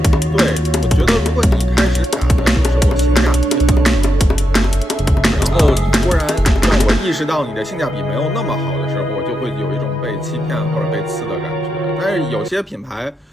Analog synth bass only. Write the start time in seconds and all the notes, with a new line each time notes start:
0.04 D#2
0.31 D#2
0.57 D#2
0.83 A#1
1.00 D#1
1.17 D#2
1.43 B1
1.69 B1
1.95 B1
2.21 B1
2.39 B1
2.56 B1
2.82 B1
3.08 B1
3.34 B1
3.60 B1
3.77 B1
3.95 F#1
4.21 F#1
4.47 F#1
4.73 F#1
4.99 F#1
5.16 F#1
5.33 F#1
5.59 F#1
5.86 F#1
6.11 F#1
6.38 F#1
6.55 F#1
6.72 F#1